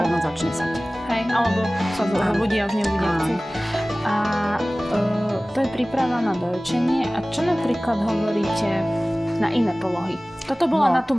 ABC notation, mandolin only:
X:1
M:4/4
L:1/8
Q:"Swing" 1/4=172
K:A
V:1 name="Mandolin"
g B e g g B e g | a g f e f g a _b | a g f e f e d c | d F B d e3 z |
z8 | z8 | e8- | e8 |]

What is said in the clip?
ano. ono začne sať. Hej, alebo sa zobudí a už nebude Áno. chcieť. A uh, to je príprava na dojčenie. A čo napríklad hovoríte na iné polohy? Toto bola no. na tú